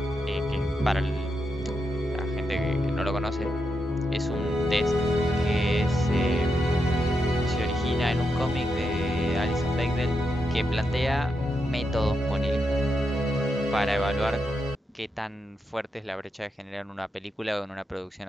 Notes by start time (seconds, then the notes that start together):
Already playing: C#2 C#3 G#3 C#4 G#4 B4 E5 C#6 D6
0.35 C#3
0.78 C#2 C#3 F#4 G#4 B4 E5
1.24 C#3
1.67 C#3 G#3 B4 E5
2.12 C#3
2.56 G#1 G#2 C#3 E4
3.00 C#3
3.44 G#3 C#4 B4 E5
3.89 C#3
4.31 E1 C#2 E2 G#3 G#4 B4 F#5 B5 F#6
4.77 E2
5.21 E2 G#5
5.66 E2
6.09 E2 G#3 F#4 B4 F#5
6.53 E2
6.97 E3
7.41 E2
7.84 E1 C#2 E2 G#3 E4 G#4 B4 F#5
7.94 G6
8.29 E2
8.73 E2
9.18 E2
9.62 E2
10.06 E2
10.50 E3
10.94 E2
11.38 C#2 C#3 G#3 G#4 C#5 E5 E6 F#6
11.82 C#3 C#5
12.26 C#3
12.70 C#3
13.13 C#3 B4 G6
13.58 C#3
14.02 C#4
14.46 C#3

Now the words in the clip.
eh, que es para el- la gente que, que no lo conoce, es un test que es, eh, se origina en un cómic de Alison Bechdel que plantea un método, ponele, para evaluar qué tan fuerte es la brecha de género en una película o en una producción